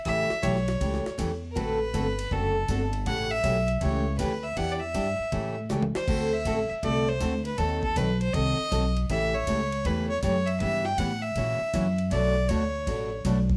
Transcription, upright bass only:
X:1
M:4/4
L:1/8
Q:"Swing" 1/4=159
K:Amix
V:1 name="Upright bass" clef=bass
A,,, z B,,,2 C,, z E,,2 | A,,,2 G,,,2 F,,,2 G,,,2 | A,,,2 B,,,2 C,,2 D,,2 | E,,2 G,, z A,,2 C,, z |
D,,2 A,,, z =C,,2 D,,2 | ^D,,2 B,,,2 ^B,,, z =B,,,2 | A,,,2 C,,2 E,,2 F,,2 | G,,2 A,,2 ^A,, z F,,2 |
B,,,2 D,,2 A,,,2 B,,,2 |]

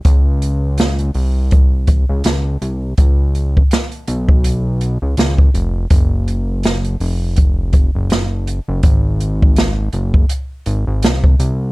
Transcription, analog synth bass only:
X:1
M:4/4
L:1/16
Q:"Swing 16ths" 1/4=82
K:Db
V:1 name="Analog synth bass" clef=bass
D,,6 C,,4- C,, D,, D,,2 C,,2 | D,,4 z2 _C,,4- C,, D,, D,,2 F,,,2 | G,,,6 F,,,4- F,,, G,,,4 G,,, | A,,,6 G,,,2 z2 A,,, A,,, C,,2 C,,2 |]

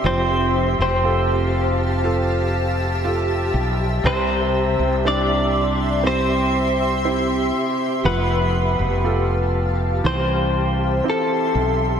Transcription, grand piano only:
X:1
M:4/4
L:1/8
Q:1/4=60
K:C
V:1 name="Grand piano"
F,2 [FGA]2 [FGA]2 [FGA]2 | C,2 [CEG]2 [CEG]2 [CEG]2 | F,2 [FGA]2 E,2 [CEG]2 |]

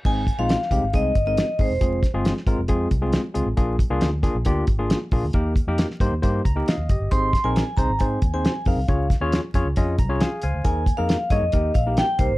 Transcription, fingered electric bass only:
X:1
M:4/4
L:1/16
Q:1/4=136
K:Ab
V:1 name="Fingered electric bass" clef=bass
A,,,3 B,,,2 z C,, A,,, C,,2 G,,,3 z A,,, _F,,, | F,,,3 G,,,2 z A,,, F,,, F,,2 C,,3 z D,, =A,,, | B,,,3 C,, =D,,3 B,,, D,,2 A,,,3 z B,,, D,, | E,,3 F,,2 z G,, E,, G,,2 D,,2 z E,, _G,,, =G,,, |
A,,,3 B,,,2 z C,, A,,, A,,2 E,,3 z F,, C,, | D,,3 E,,2 z F,, D,, F,,2 C,,3 z D,, =D,, | E,,3 F,,2 z G,, F,, E,,2 B,,,3 z C,, G,,, |]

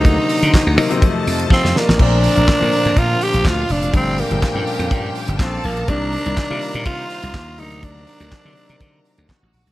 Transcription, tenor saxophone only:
X:1
M:4/4
L:1/8
Q:1/4=123
K:Bb
V:1 name="Tenor saxophone"
E3 z3 C B, | D4 F G F D | C B,4 z C B, | D4 F3 E |
D6 z2 |]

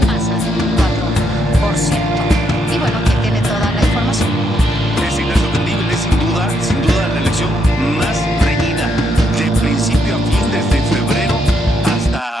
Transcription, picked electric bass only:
X:1
M:4/4
L:1/8
Q:1/4=79
K:none
V:1 name="Picked electric bass" clef=bass
A,,, A,,, A,,, A,,, A,,, A,,, A,,, A,,, | A,,, A,,, A,,, G,, A,,, ^C,, A,,, A,,, | A,,, A,,, A,,, A,,, A,,, A,,, A,,, A,,, | A,,, A,,, A,,, G,, A,,, ^C,, A,,, A,,, |]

